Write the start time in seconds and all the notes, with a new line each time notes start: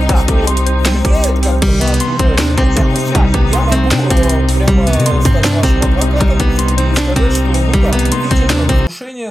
Already playing: C3 G3 C4 D#4 G4 C5 C6
0.09 C2 C4, kick, closed hi-hat
0.28 C2 G4, kick, closed hi-hat
0.47 C6, closed hi-hat
0.57 closed hi-hat
0.66 C5, closed hi-hat
0.85 C4, snare, clap, closed hi-hat
1.05 C2 G4, kick, closed hi-hat
1.24 closed hi-hat
1.42 C4, open hi-hat
1.62 C2 C3 G3 D#4, kick, closed hi-hat, crash
1.81 B3 G4, closed hi-hat
1.88 closed hi-hat
1.94 closed hi-hat
2.00 C6, closed hi-hat
2.19 C2 C4 C5, kick, closed hi-hat
2.38 D#2 C4 D4, snare, clap, closed hi-hat
2.58 C2 C4 G4, kick, closed hi-hat
2.77 C3, kick, closed hi-hat
2.96 C3, closed hi-hat
3.15 C2 G3 D#4, kick, closed hi-hat
3.34 C2 B3 G4, kick, closed hi-hat
3.53 C6, closed hi-hat
3.72 C4 C5, closed hi-hat
3.91 C3 C4 D4, snare, clap, closed hi-hat
4.10 C2 C4 G4, kick, closed hi-hat
4.17 closed hi-hat
4.23 closed hi-hat
4.29 closed hi-hat
4.49 C4, open hi-hat
4.68 C2 C3 G3 D#4, kick, closed hi-hat
4.86 B3 G4, closed hi-hat
4.93 C3, closed hi-hat
5.00 closed hi-hat
5.06 C6, closed hi-hat
5.11 C2
5.25 G2 C4 C5, kick, closed hi-hat
5.44 C4 D4, snare, clap, closed hi-hat
5.63 C2 C4 G4, kick, closed hi-hat
5.82 C2, kick, closed hi-hat
6.01 C3, closed hi-hat
6.20 C2 G3 D#4, kick, closed hi-hat
6.40 C2 B3 G4, kick, closed hi-hat
6.59 C6, closed hi-hat
6.68 closed hi-hat
6.78 C4 C5, closed hi-hat
6.97 C4 D4, snare, clap, closed hi-hat
7.16 C2 C4 G4, kick, closed hi-hat
7.35 closed hi-hat
7.54 C4, open hi-hat
7.74 C2 C3 G3, kick, closed hi-hat
7.93 B3 G4, closed hi-hat
7.99 closed hi-hat
8.05 closed hi-hat
8.12 C6, closed hi-hat
8.31 C2 C4 C5, kick, closed hi-hat
8.50 D#2 C4 D4, snare, clap, closed hi-hat
8.69 C2 C4 G4, kick, closed hi-hat